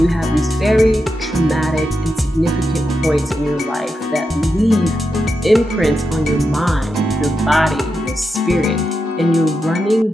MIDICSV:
0, 0, Header, 1, 4, 480
1, 0, Start_track
1, 0, Key_signature, 4, "minor"
1, 0, Tempo, 560748
1, 1873, Time_signature, 4, 2, 24, 8
1, 8577, End_track
2, 0, Start_track
2, 0, Title_t, "Nylon-string guitar"
2, 0, Program_c, 0, 24
2, 0, Note_on_c, 0, 59, 93
2, 0, Note_on_c, 0, 63, 90
2, 0, Note_on_c, 0, 64, 83
2, 0, Note_on_c, 0, 66, 101
2, 161, Note_off_c, 0, 59, 0
2, 163, Note_off_c, 0, 63, 0
2, 165, Note_off_c, 0, 64, 0
2, 167, Note_off_c, 0, 66, 0
2, 187, Note_on_c, 0, 59, 94
2, 188, Note_on_c, 0, 63, 82
2, 195, Note_on_c, 0, 64, 82
2, 200, Note_on_c, 0, 66, 111
2, 525, Note_off_c, 0, 59, 0
2, 527, Note_off_c, 0, 63, 0
2, 530, Note_off_c, 0, 64, 0
2, 532, Note_off_c, 0, 66, 0
2, 543, Note_on_c, 0, 59, 78
2, 548, Note_on_c, 0, 63, 70
2, 553, Note_on_c, 0, 64, 72
2, 558, Note_on_c, 0, 66, 81
2, 1001, Note_off_c, 0, 59, 0
2, 1003, Note_off_c, 0, 63, 0
2, 1006, Note_off_c, 0, 64, 0
2, 1008, Note_off_c, 0, 66, 0
2, 1024, Note_on_c, 0, 59, 77
2, 1031, Note_on_c, 0, 63, 76
2, 1037, Note_on_c, 0, 66, 85
2, 1038, Note_on_c, 0, 64, 72
2, 1123, Note_off_c, 0, 59, 0
2, 1126, Note_off_c, 0, 63, 0
2, 1128, Note_off_c, 0, 64, 0
2, 1129, Note_off_c, 0, 66, 0
2, 1135, Note_on_c, 0, 59, 84
2, 1140, Note_on_c, 0, 63, 79
2, 1143, Note_on_c, 0, 64, 74
2, 1149, Note_on_c, 0, 66, 94
2, 1480, Note_off_c, 0, 59, 0
2, 1482, Note_off_c, 0, 63, 0
2, 1484, Note_off_c, 0, 64, 0
2, 1487, Note_off_c, 0, 66, 0
2, 1501, Note_on_c, 0, 59, 81
2, 1509, Note_on_c, 0, 63, 70
2, 1518, Note_on_c, 0, 64, 74
2, 1526, Note_on_c, 0, 66, 89
2, 2076, Note_off_c, 0, 59, 0
2, 2081, Note_off_c, 0, 63, 0
2, 2085, Note_off_c, 0, 64, 0
2, 2089, Note_off_c, 0, 66, 0
2, 2100, Note_on_c, 0, 59, 89
2, 2105, Note_on_c, 0, 63, 87
2, 2111, Note_on_c, 0, 64, 90
2, 2112, Note_on_c, 0, 66, 108
2, 2443, Note_off_c, 0, 59, 0
2, 2445, Note_off_c, 0, 63, 0
2, 2447, Note_off_c, 0, 64, 0
2, 2448, Note_off_c, 0, 66, 0
2, 2468, Note_on_c, 0, 59, 80
2, 2473, Note_on_c, 0, 63, 73
2, 2476, Note_on_c, 0, 64, 69
2, 2482, Note_on_c, 0, 66, 85
2, 2923, Note_off_c, 0, 59, 0
2, 2926, Note_off_c, 0, 63, 0
2, 2927, Note_off_c, 0, 64, 0
2, 2930, Note_off_c, 0, 66, 0
2, 2947, Note_on_c, 0, 59, 80
2, 2953, Note_on_c, 0, 63, 72
2, 2957, Note_on_c, 0, 64, 76
2, 2962, Note_on_c, 0, 66, 86
2, 3044, Note_off_c, 0, 59, 0
2, 3047, Note_off_c, 0, 63, 0
2, 3049, Note_off_c, 0, 64, 0
2, 3051, Note_off_c, 0, 66, 0
2, 3060, Note_on_c, 0, 59, 88
2, 3066, Note_on_c, 0, 63, 83
2, 3070, Note_on_c, 0, 64, 82
2, 3075, Note_on_c, 0, 66, 97
2, 3402, Note_off_c, 0, 59, 0
2, 3405, Note_off_c, 0, 63, 0
2, 3406, Note_off_c, 0, 64, 0
2, 3410, Note_off_c, 0, 66, 0
2, 3427, Note_on_c, 0, 59, 73
2, 3431, Note_on_c, 0, 63, 73
2, 3436, Note_on_c, 0, 64, 72
2, 3442, Note_on_c, 0, 66, 83
2, 3773, Note_off_c, 0, 59, 0
2, 3775, Note_off_c, 0, 63, 0
2, 3778, Note_off_c, 0, 64, 0
2, 3781, Note_off_c, 0, 66, 0
2, 4024, Note_on_c, 0, 57, 97
2, 4030, Note_on_c, 0, 59, 90
2, 4032, Note_on_c, 0, 64, 91
2, 4038, Note_on_c, 0, 68, 106
2, 4365, Note_off_c, 0, 57, 0
2, 4367, Note_off_c, 0, 59, 0
2, 4368, Note_off_c, 0, 64, 0
2, 4371, Note_off_c, 0, 68, 0
2, 4392, Note_on_c, 0, 57, 78
2, 4398, Note_on_c, 0, 59, 72
2, 4404, Note_on_c, 0, 64, 75
2, 4404, Note_on_c, 0, 68, 87
2, 4845, Note_off_c, 0, 57, 0
2, 4848, Note_off_c, 0, 59, 0
2, 4850, Note_off_c, 0, 64, 0
2, 4851, Note_off_c, 0, 68, 0
2, 4871, Note_on_c, 0, 57, 87
2, 4875, Note_on_c, 0, 59, 76
2, 4883, Note_on_c, 0, 64, 73
2, 4887, Note_on_c, 0, 68, 94
2, 4966, Note_off_c, 0, 57, 0
2, 4969, Note_off_c, 0, 59, 0
2, 4971, Note_off_c, 0, 64, 0
2, 4974, Note_off_c, 0, 68, 0
2, 4981, Note_on_c, 0, 57, 88
2, 4987, Note_on_c, 0, 59, 82
2, 4992, Note_on_c, 0, 64, 80
2, 4996, Note_on_c, 0, 68, 95
2, 5323, Note_off_c, 0, 57, 0
2, 5326, Note_off_c, 0, 59, 0
2, 5328, Note_off_c, 0, 64, 0
2, 5330, Note_off_c, 0, 68, 0
2, 5351, Note_on_c, 0, 57, 80
2, 5355, Note_on_c, 0, 59, 67
2, 5358, Note_on_c, 0, 64, 75
2, 5365, Note_on_c, 0, 66, 88
2, 5695, Note_off_c, 0, 57, 0
2, 5697, Note_off_c, 0, 59, 0
2, 5699, Note_off_c, 0, 64, 0
2, 5702, Note_off_c, 0, 66, 0
2, 5941, Note_on_c, 0, 57, 93
2, 5945, Note_on_c, 0, 60, 88
2, 5950, Note_on_c, 0, 64, 84
2, 5954, Note_on_c, 0, 66, 113
2, 6283, Note_off_c, 0, 57, 0
2, 6285, Note_off_c, 0, 60, 0
2, 6287, Note_off_c, 0, 64, 0
2, 6289, Note_off_c, 0, 66, 0
2, 6308, Note_on_c, 0, 57, 84
2, 6312, Note_on_c, 0, 60, 73
2, 6319, Note_on_c, 0, 64, 72
2, 6323, Note_on_c, 0, 66, 91
2, 6763, Note_off_c, 0, 57, 0
2, 6765, Note_off_c, 0, 60, 0
2, 6769, Note_off_c, 0, 64, 0
2, 6771, Note_off_c, 0, 66, 0
2, 6790, Note_on_c, 0, 57, 80
2, 6796, Note_on_c, 0, 60, 76
2, 6802, Note_on_c, 0, 66, 86
2, 6803, Note_on_c, 0, 64, 74
2, 6886, Note_off_c, 0, 57, 0
2, 6888, Note_off_c, 0, 60, 0
2, 6891, Note_off_c, 0, 64, 0
2, 6892, Note_off_c, 0, 66, 0
2, 7141, Note_on_c, 0, 57, 88
2, 7148, Note_on_c, 0, 60, 77
2, 7154, Note_on_c, 0, 64, 73
2, 7158, Note_on_c, 0, 66, 99
2, 7243, Note_off_c, 0, 57, 0
2, 7247, Note_off_c, 0, 60, 0
2, 7248, Note_off_c, 0, 64, 0
2, 7251, Note_off_c, 0, 66, 0
2, 7268, Note_on_c, 0, 57, 85
2, 7273, Note_on_c, 0, 60, 82
2, 7278, Note_on_c, 0, 64, 77
2, 7281, Note_on_c, 0, 68, 96
2, 7360, Note_off_c, 0, 57, 0
2, 7363, Note_off_c, 0, 60, 0
2, 7364, Note_off_c, 0, 64, 0
2, 7367, Note_off_c, 0, 68, 0
2, 7387, Note_on_c, 0, 56, 94
2, 7393, Note_on_c, 0, 60, 88
2, 7397, Note_on_c, 0, 63, 89
2, 7401, Note_on_c, 0, 66, 110
2, 7843, Note_off_c, 0, 56, 0
2, 7845, Note_off_c, 0, 60, 0
2, 7848, Note_off_c, 0, 63, 0
2, 7850, Note_off_c, 0, 66, 0
2, 7869, Note_on_c, 0, 56, 80
2, 7873, Note_on_c, 0, 60, 79
2, 7877, Note_on_c, 0, 63, 78
2, 7883, Note_on_c, 0, 66, 93
2, 8207, Note_off_c, 0, 56, 0
2, 8209, Note_off_c, 0, 60, 0
2, 8211, Note_off_c, 0, 63, 0
2, 8214, Note_off_c, 0, 66, 0
2, 8235, Note_on_c, 0, 56, 68
2, 8238, Note_on_c, 0, 60, 64
2, 8243, Note_on_c, 0, 63, 61
2, 8251, Note_on_c, 0, 66, 75
2, 8577, Note_off_c, 0, 56, 0
2, 8577, Note_off_c, 0, 60, 0
2, 8577, Note_off_c, 0, 63, 0
2, 8577, Note_off_c, 0, 66, 0
2, 8577, End_track
3, 0, Start_track
3, 0, Title_t, "Fingered electric bass"
3, 0, Program_c, 1, 33
3, 77, Note_on_c, 1, 32, 93
3, 316, Note_off_c, 1, 32, 0
3, 316, Note_on_c, 1, 37, 67
3, 847, Note_off_c, 1, 37, 0
3, 1152, Note_on_c, 1, 37, 84
3, 1568, Note_off_c, 1, 37, 0
3, 1628, Note_on_c, 1, 32, 88
3, 1791, Note_off_c, 1, 32, 0
3, 1869, Note_on_c, 1, 37, 99
3, 1953, Note_off_c, 1, 37, 0
3, 1998, Note_on_c, 1, 32, 95
3, 2239, Note_off_c, 1, 32, 0
3, 2239, Note_on_c, 1, 37, 72
3, 2769, Note_off_c, 1, 37, 0
3, 3681, Note_on_c, 1, 40, 74
3, 3754, Note_off_c, 1, 40, 0
3, 3792, Note_on_c, 1, 30, 95
3, 3874, Note_off_c, 1, 30, 0
3, 3920, Note_on_c, 1, 42, 100
3, 4159, Note_on_c, 1, 30, 71
3, 4172, Note_off_c, 1, 42, 0
3, 4689, Note_off_c, 1, 30, 0
3, 4990, Note_on_c, 1, 30, 80
3, 5407, Note_off_c, 1, 30, 0
3, 5469, Note_on_c, 1, 37, 92
3, 5631, Note_off_c, 1, 37, 0
3, 5713, Note_on_c, 1, 32, 95
3, 5795, Note_off_c, 1, 32, 0
3, 5837, Note_on_c, 1, 44, 97
3, 6076, Note_on_c, 1, 32, 70
3, 6089, Note_off_c, 1, 44, 0
3, 6607, Note_off_c, 1, 32, 0
3, 7279, Note_on_c, 1, 36, 99
3, 7353, Note_off_c, 1, 36, 0
3, 7391, Note_on_c, 1, 39, 99
3, 7552, Note_off_c, 1, 39, 0
3, 8577, End_track
4, 0, Start_track
4, 0, Title_t, "Drums"
4, 84, Note_on_c, 9, 69, 20
4, 169, Note_off_c, 9, 69, 0
4, 194, Note_on_c, 9, 69, 76
4, 280, Note_off_c, 9, 69, 0
4, 318, Note_on_c, 9, 46, 41
4, 322, Note_on_c, 9, 69, 35
4, 403, Note_off_c, 9, 46, 0
4, 408, Note_off_c, 9, 69, 0
4, 432, Note_on_c, 9, 46, 51
4, 437, Note_on_c, 9, 69, 42
4, 518, Note_off_c, 9, 46, 0
4, 523, Note_off_c, 9, 69, 0
4, 559, Note_on_c, 9, 46, 29
4, 564, Note_on_c, 9, 69, 21
4, 645, Note_off_c, 9, 46, 0
4, 650, Note_off_c, 9, 69, 0
4, 670, Note_on_c, 9, 36, 95
4, 676, Note_on_c, 9, 75, 78
4, 680, Note_on_c, 9, 69, 77
4, 756, Note_off_c, 9, 36, 0
4, 761, Note_off_c, 9, 75, 0
4, 766, Note_off_c, 9, 69, 0
4, 803, Note_on_c, 9, 46, 42
4, 808, Note_on_c, 9, 69, 29
4, 889, Note_off_c, 9, 46, 0
4, 893, Note_off_c, 9, 69, 0
4, 910, Note_on_c, 9, 36, 103
4, 913, Note_on_c, 9, 37, 65
4, 913, Note_on_c, 9, 46, 48
4, 917, Note_on_c, 9, 69, 39
4, 995, Note_off_c, 9, 36, 0
4, 998, Note_off_c, 9, 37, 0
4, 998, Note_off_c, 9, 46, 0
4, 1003, Note_off_c, 9, 69, 0
4, 1041, Note_on_c, 9, 75, 76
4, 1046, Note_on_c, 9, 69, 21
4, 1127, Note_off_c, 9, 75, 0
4, 1131, Note_off_c, 9, 69, 0
4, 1157, Note_on_c, 9, 69, 77
4, 1243, Note_off_c, 9, 69, 0
4, 1281, Note_on_c, 9, 46, 40
4, 1285, Note_on_c, 9, 69, 32
4, 1366, Note_off_c, 9, 46, 0
4, 1371, Note_off_c, 9, 69, 0
4, 1393, Note_on_c, 9, 46, 49
4, 1397, Note_on_c, 9, 69, 39
4, 1478, Note_off_c, 9, 46, 0
4, 1483, Note_off_c, 9, 69, 0
4, 1520, Note_on_c, 9, 46, 29
4, 1520, Note_on_c, 9, 75, 75
4, 1524, Note_on_c, 9, 69, 21
4, 1606, Note_off_c, 9, 46, 0
4, 1606, Note_off_c, 9, 75, 0
4, 1610, Note_off_c, 9, 69, 0
4, 1638, Note_on_c, 9, 69, 67
4, 1724, Note_off_c, 9, 69, 0
4, 1763, Note_on_c, 9, 46, 39
4, 1767, Note_on_c, 9, 69, 32
4, 1848, Note_off_c, 9, 46, 0
4, 1853, Note_off_c, 9, 69, 0
4, 1869, Note_on_c, 9, 36, 113
4, 1874, Note_on_c, 9, 46, 52
4, 1879, Note_on_c, 9, 69, 39
4, 1955, Note_off_c, 9, 36, 0
4, 1960, Note_off_c, 9, 46, 0
4, 1964, Note_off_c, 9, 69, 0
4, 2007, Note_on_c, 9, 69, 19
4, 2092, Note_off_c, 9, 69, 0
4, 2119, Note_on_c, 9, 69, 72
4, 2205, Note_off_c, 9, 69, 0
4, 2242, Note_on_c, 9, 46, 43
4, 2246, Note_on_c, 9, 69, 32
4, 2327, Note_off_c, 9, 46, 0
4, 2332, Note_off_c, 9, 69, 0
4, 2357, Note_on_c, 9, 46, 53
4, 2361, Note_on_c, 9, 69, 41
4, 2442, Note_off_c, 9, 46, 0
4, 2447, Note_off_c, 9, 69, 0
4, 2483, Note_on_c, 9, 46, 29
4, 2488, Note_on_c, 9, 69, 20
4, 2569, Note_off_c, 9, 46, 0
4, 2573, Note_off_c, 9, 69, 0
4, 2596, Note_on_c, 9, 75, 80
4, 2601, Note_on_c, 9, 69, 73
4, 2682, Note_off_c, 9, 75, 0
4, 2686, Note_off_c, 9, 69, 0
4, 2724, Note_on_c, 9, 46, 41
4, 2729, Note_on_c, 9, 69, 28
4, 2810, Note_off_c, 9, 46, 0
4, 2815, Note_off_c, 9, 69, 0
4, 2830, Note_on_c, 9, 36, 107
4, 2839, Note_on_c, 9, 37, 64
4, 2839, Note_on_c, 9, 46, 50
4, 2843, Note_on_c, 9, 69, 39
4, 2916, Note_off_c, 9, 36, 0
4, 2924, Note_off_c, 9, 37, 0
4, 2924, Note_off_c, 9, 46, 0
4, 2929, Note_off_c, 9, 69, 0
4, 2968, Note_on_c, 9, 69, 20
4, 3054, Note_off_c, 9, 69, 0
4, 3077, Note_on_c, 9, 75, 76
4, 3082, Note_on_c, 9, 69, 72
4, 3163, Note_off_c, 9, 75, 0
4, 3167, Note_off_c, 9, 69, 0
4, 3206, Note_on_c, 9, 46, 43
4, 3210, Note_on_c, 9, 69, 30
4, 3291, Note_off_c, 9, 46, 0
4, 3296, Note_off_c, 9, 69, 0
4, 3316, Note_on_c, 9, 46, 51
4, 3320, Note_on_c, 9, 69, 39
4, 3401, Note_off_c, 9, 46, 0
4, 3406, Note_off_c, 9, 69, 0
4, 3442, Note_on_c, 9, 46, 31
4, 3447, Note_on_c, 9, 69, 21
4, 3528, Note_off_c, 9, 46, 0
4, 3532, Note_off_c, 9, 69, 0
4, 3557, Note_on_c, 9, 75, 73
4, 3561, Note_on_c, 9, 69, 67
4, 3642, Note_off_c, 9, 75, 0
4, 3647, Note_off_c, 9, 69, 0
4, 3684, Note_on_c, 9, 46, 40
4, 3688, Note_on_c, 9, 69, 29
4, 3769, Note_off_c, 9, 46, 0
4, 3774, Note_off_c, 9, 69, 0
4, 3792, Note_on_c, 9, 36, 109
4, 3794, Note_on_c, 9, 46, 53
4, 3798, Note_on_c, 9, 69, 40
4, 3877, Note_off_c, 9, 36, 0
4, 3880, Note_off_c, 9, 46, 0
4, 3884, Note_off_c, 9, 69, 0
4, 3927, Note_on_c, 9, 69, 19
4, 4012, Note_off_c, 9, 69, 0
4, 4042, Note_on_c, 9, 69, 72
4, 4127, Note_off_c, 9, 69, 0
4, 4164, Note_on_c, 9, 46, 48
4, 4168, Note_on_c, 9, 69, 31
4, 4250, Note_off_c, 9, 46, 0
4, 4254, Note_off_c, 9, 69, 0
4, 4277, Note_on_c, 9, 46, 52
4, 4282, Note_on_c, 9, 69, 38
4, 4363, Note_off_c, 9, 46, 0
4, 4368, Note_off_c, 9, 69, 0
4, 4405, Note_on_c, 9, 46, 31
4, 4410, Note_on_c, 9, 69, 19
4, 4491, Note_off_c, 9, 46, 0
4, 4496, Note_off_c, 9, 69, 0
4, 4513, Note_on_c, 9, 36, 97
4, 4516, Note_on_c, 9, 75, 80
4, 4521, Note_on_c, 9, 69, 70
4, 4598, Note_off_c, 9, 36, 0
4, 4602, Note_off_c, 9, 75, 0
4, 4607, Note_off_c, 9, 69, 0
4, 4642, Note_on_c, 9, 46, 43
4, 4647, Note_on_c, 9, 69, 28
4, 4728, Note_off_c, 9, 46, 0
4, 4732, Note_off_c, 9, 69, 0
4, 4753, Note_on_c, 9, 36, 110
4, 4754, Note_on_c, 9, 37, 74
4, 4754, Note_on_c, 9, 46, 53
4, 4759, Note_on_c, 9, 69, 39
4, 4838, Note_off_c, 9, 36, 0
4, 4840, Note_off_c, 9, 37, 0
4, 4840, Note_off_c, 9, 46, 0
4, 4844, Note_off_c, 9, 69, 0
4, 4881, Note_on_c, 9, 75, 77
4, 4886, Note_on_c, 9, 69, 20
4, 4967, Note_off_c, 9, 75, 0
4, 4971, Note_off_c, 9, 69, 0
4, 4999, Note_on_c, 9, 69, 71
4, 5085, Note_off_c, 9, 69, 0
4, 5123, Note_on_c, 9, 46, 41
4, 5128, Note_on_c, 9, 69, 32
4, 5209, Note_off_c, 9, 46, 0
4, 5213, Note_off_c, 9, 69, 0
4, 5235, Note_on_c, 9, 46, 52
4, 5240, Note_on_c, 9, 69, 41
4, 5321, Note_off_c, 9, 46, 0
4, 5325, Note_off_c, 9, 69, 0
4, 5361, Note_on_c, 9, 46, 32
4, 5361, Note_on_c, 9, 75, 84
4, 5366, Note_on_c, 9, 69, 20
4, 5447, Note_off_c, 9, 46, 0
4, 5447, Note_off_c, 9, 75, 0
4, 5451, Note_off_c, 9, 69, 0
4, 5479, Note_on_c, 9, 69, 70
4, 5565, Note_off_c, 9, 69, 0
4, 5600, Note_on_c, 9, 46, 45
4, 5605, Note_on_c, 9, 69, 31
4, 5686, Note_off_c, 9, 46, 0
4, 5691, Note_off_c, 9, 69, 0
4, 5712, Note_on_c, 9, 36, 114
4, 5713, Note_on_c, 9, 46, 53
4, 5717, Note_on_c, 9, 69, 39
4, 5798, Note_off_c, 9, 36, 0
4, 5798, Note_off_c, 9, 46, 0
4, 5803, Note_off_c, 9, 69, 0
4, 5840, Note_on_c, 9, 46, 31
4, 5845, Note_on_c, 9, 69, 19
4, 5926, Note_off_c, 9, 46, 0
4, 5930, Note_off_c, 9, 69, 0
4, 5958, Note_on_c, 9, 69, 71
4, 6044, Note_off_c, 9, 69, 0
4, 6082, Note_on_c, 9, 46, 46
4, 6086, Note_on_c, 9, 69, 34
4, 6167, Note_off_c, 9, 46, 0
4, 6172, Note_off_c, 9, 69, 0
4, 6194, Note_on_c, 9, 46, 56
4, 6198, Note_on_c, 9, 69, 41
4, 6279, Note_off_c, 9, 46, 0
4, 6284, Note_off_c, 9, 69, 0
4, 6324, Note_on_c, 9, 46, 32
4, 6328, Note_on_c, 9, 69, 20
4, 6410, Note_off_c, 9, 46, 0
4, 6414, Note_off_c, 9, 69, 0
4, 6437, Note_on_c, 9, 75, 77
4, 6441, Note_on_c, 9, 69, 78
4, 6522, Note_off_c, 9, 75, 0
4, 6527, Note_off_c, 9, 69, 0
4, 6562, Note_on_c, 9, 46, 45
4, 6567, Note_on_c, 9, 69, 29
4, 6648, Note_off_c, 9, 46, 0
4, 6652, Note_off_c, 9, 69, 0
4, 6672, Note_on_c, 9, 37, 76
4, 6672, Note_on_c, 9, 46, 55
4, 6673, Note_on_c, 9, 36, 108
4, 6676, Note_on_c, 9, 69, 42
4, 6757, Note_off_c, 9, 37, 0
4, 6757, Note_off_c, 9, 46, 0
4, 6759, Note_off_c, 9, 36, 0
4, 6762, Note_off_c, 9, 69, 0
4, 6800, Note_on_c, 9, 46, 31
4, 6805, Note_on_c, 9, 69, 21
4, 6886, Note_off_c, 9, 46, 0
4, 6890, Note_off_c, 9, 69, 0
4, 6910, Note_on_c, 9, 75, 72
4, 6913, Note_on_c, 9, 36, 53
4, 6915, Note_on_c, 9, 69, 74
4, 6996, Note_off_c, 9, 75, 0
4, 6999, Note_off_c, 9, 36, 0
4, 7000, Note_off_c, 9, 69, 0
4, 7039, Note_on_c, 9, 46, 45
4, 7043, Note_on_c, 9, 69, 31
4, 7124, Note_off_c, 9, 46, 0
4, 7129, Note_off_c, 9, 69, 0
4, 7151, Note_on_c, 9, 46, 56
4, 7156, Note_on_c, 9, 69, 44
4, 7237, Note_off_c, 9, 46, 0
4, 7241, Note_off_c, 9, 69, 0
4, 7276, Note_on_c, 9, 46, 32
4, 7281, Note_on_c, 9, 69, 21
4, 7362, Note_off_c, 9, 46, 0
4, 7366, Note_off_c, 9, 69, 0
4, 7391, Note_on_c, 9, 75, 73
4, 7395, Note_on_c, 9, 69, 69
4, 7476, Note_off_c, 9, 75, 0
4, 7481, Note_off_c, 9, 69, 0
4, 7515, Note_on_c, 9, 46, 45
4, 7520, Note_on_c, 9, 69, 29
4, 7601, Note_off_c, 9, 46, 0
4, 7605, Note_off_c, 9, 69, 0
4, 7630, Note_on_c, 9, 46, 46
4, 7716, Note_off_c, 9, 46, 0
4, 7996, Note_on_c, 9, 46, 41
4, 8082, Note_off_c, 9, 46, 0
4, 8108, Note_on_c, 9, 46, 51
4, 8194, Note_off_c, 9, 46, 0
4, 8236, Note_on_c, 9, 46, 27
4, 8322, Note_off_c, 9, 46, 0
4, 8348, Note_on_c, 9, 75, 68
4, 8434, Note_off_c, 9, 75, 0
4, 8476, Note_on_c, 9, 46, 35
4, 8562, Note_off_c, 9, 46, 0
4, 8577, End_track
0, 0, End_of_file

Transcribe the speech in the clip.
you have these very traumatic and significant points in your life that leave imprints on your mind, your body, your spirit, and you're running